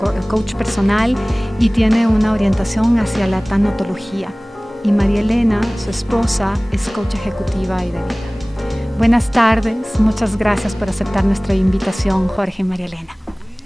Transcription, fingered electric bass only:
X:1
M:4/4
L:1/16
Q:"Swing 16ths" 1/4=97
K:Gm
V:1 name="Fingered electric bass" clef=bass
G,,,3 B,,,3 G,,,2 G,,,2 z4 F,,,2 | B,,,3 B,,,3 _A,,,2 z8 | G,,,3 B,,,3 G,,,2 G,,,2 z4 F,,,2 | B,,,3 B,,,3 _A,,,2 _D,,2 z6 |
G,,,3 B,,,3 G,,,2 G,,,2 z4 F,,,2 |]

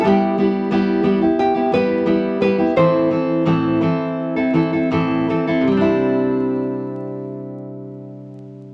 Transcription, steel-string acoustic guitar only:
X:1
M:4/4
L:1/16
Q:1/4=82
K:C
V:1 name="Steel-string acoustic guitar"
[G,B,EG]2 [G,B,EG]2 [G,B,EG]2 [G,B,EG] [B,EG]2 [B,EG] [G,B,EG]2 [G,B,EG]2 [G,B,EG] [B,EG] | [A,,E,CEA]2 [E,CEA]2 [A,,E,CEA]2 [E,CEA]3 [CEA] [E,CEA] [CEA] [A,,E,CEA]2 [E,CEA] [CEA] | [C,G,CDE]16 |]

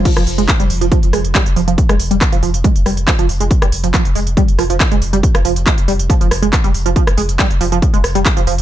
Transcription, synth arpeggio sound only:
X:1
M:4/4
L:1/16
Q:1/4=139
K:Fm
V:1 name="Synth arpeggio sound" clef=bass
F, F, z A, z G, z F, F, z A, z G, z F, F, | z A, z G, z F, F, z A, z G, z F, F, z A, | z G, z F, F, z A, z G, z F, F, z A, z G, | z F, F, z A, z G, z F, F, z A, z G, z F, |
F, z A, z G, z F, F, z A, z G, z F, F, z |]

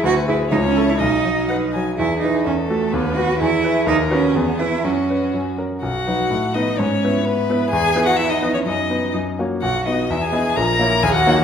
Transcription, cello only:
X:1
M:2/4
L:1/16
Q:1/4=126
K:E
V:1 name="Cello"
F2 E2 D C2 E | D6 z2 | E2 D2 C2 A,2 | B,2 F2 E4 |
[K:B] D2 C2 B,2 E2 | C4 z4 | F6 D2 | C4 B,4 |
G3 F E D2 C | D4 z4 | F2 D2 E G3 | A4 G F3 |]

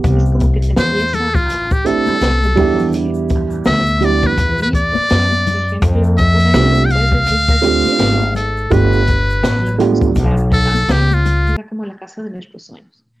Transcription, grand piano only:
X:1
M:4/4
L:1/16
Q:"Swing 16ths" 1/4=83
K:C
V:1 name="Grand piano"
[B,G] z8 z [A,CDEG]2 z2 [G,B,DEG]2- | [G,B,DEG]4 z2 [G,B,DEG]2 z8 | z4 [A,CDFG]2 z4 [A,CDFG]2 z4 | [A,B,DFG]2 z4 [A,B,DFG]2 z8 |]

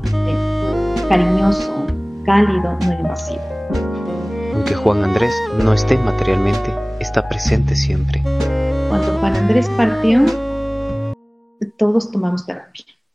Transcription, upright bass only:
X:1
M:4/4
L:1/8
Q:"Swing" 1/4=65
K:Ablyd
V:1 name="Upright bass" clef=bass
A,,,3 z E,,4 | E,,4 A,,,4 | _D,,4 A,,,3 =A,, |]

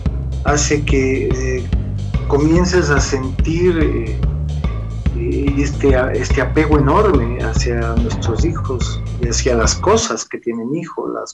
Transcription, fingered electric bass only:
X:1
M:4/4
L:1/8
Q:"Swing" 1/4=144
K:Gmix
V:1 name="Fingered electric bass" clef=bass
C,,2 B,,, A,,, G,,,2 B,,, F,,, | G,,,2 B,,,2 D,,2 G,,, F,,, | G,,,2 A,,, B,,, D,,2 A,,,2 | C,,2 B,,, A,,, G,,,2 B,,,2 |
C,,2 A,,, B,,, C,,2 G,,, F,,, | G,,,2 A,,,2 B,,,2 F,,,2 |]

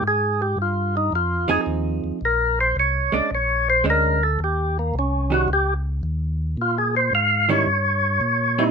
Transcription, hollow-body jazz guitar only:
X:1
M:4/4
L:1/8
Q:"Swing" 1/4=110
K:Ebmix
V:1 name="Hollow-body jazz guitar"
z4 z [F,CEA]3 | z3 [A,^C=D] z2 [A,CD] z | z3 [E,G,D^F] z4 | z3 [E,G,D_F] z3 [G,CE] |]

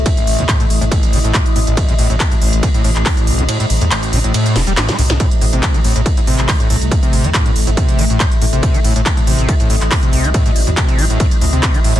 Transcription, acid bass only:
X:1
M:4/4
L:1/16
Q:1/4=140
K:Am
V:1 name="Acid bass" clef=bass
A,, A,,,2 E, A,, A,, z A,, A,,,2 E, A,, A,, z A,, A,,,- | A,,, E, A,, A,, z A,, A,,,2 E, A,, A,, z A,, A,,,2 E, | A,, A,, z A,, A,,,2 E, A,, A,,2 C, G, A,,, A, G,, A,, | A,, z A,, C,2 E, A,, A,, z A,, C,2 E, A,, A,, z |
A,, C,2 E, A,, A,, z A,, C,2 E, A,, A,, z A,, C,- | C, E, A,, A,, z A,, C,2 E, A,, A,, z A,, C,2 E, | A,, A,, z A,, C,2 E, A,, A,, z A,, C,2 E, A,, A,, |]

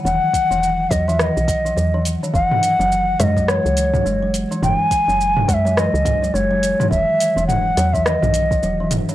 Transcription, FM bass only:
X:1
M:4/4
L:1/16
Q:"Swing 16ths" 1/4=105
K:E
V:1 name="FM bass" clef=bass
E,,, z2 E,,,3 E,,3 B,,,3 E,,3 z | F,,, z2 F,,,3 F,,3 C,,3 F,,,3 z | F,,, z2 F,,,3 F,,3 C,,3 F,,,3 z | E,,, z2 E,,,3 E,,3 B,,,3 E,,,3 z |]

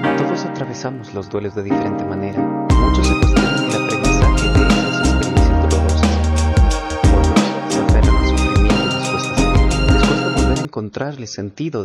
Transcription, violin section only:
X:1
M:4/4
L:1/16
Q:"Swing 16ths" 1/4=90
K:Ebmix
V:1 name="Violin section"
z16 | c'2 e'2 f'2 e'2 e' c' f'6 | z16 | c'2 e'2 f'2 e'2 e' c' f'6 |]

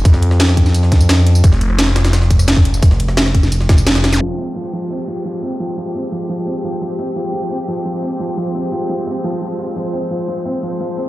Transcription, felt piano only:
X:1
M:4/4
L:1/8
Q:1/4=173
K:Fm
V:1 name="Felt piano" clef=bass
z8 | z8 | z8 | F, C F, F, C F, F, C |
F, F, C F, F, C F, F, | C F, F, C F, F, C F, | F, C F, F, C F, F, F | F, C F, F, C F, F, C |]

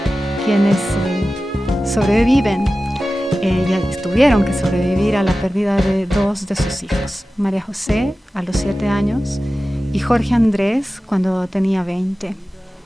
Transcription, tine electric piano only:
X:1
M:4/4
L:1/16
Q:"Swing 16ths" 1/4=92
K:Db
V:1 name="Tine electric piano"
[DFBcd] z [DFBdf]2 z [DFBce]4 z [DFBcf]2 [DFBcf]4- | [DFBcf] z [DFBde]2 z [DFBdf]4 z [DFBcf]2 [DFBdf]4 | [Acd] z2 [Acd] z [Acd] z2 [Acd] z [Acd] z4 z | [DFBce] z3 [DFBce]12 |]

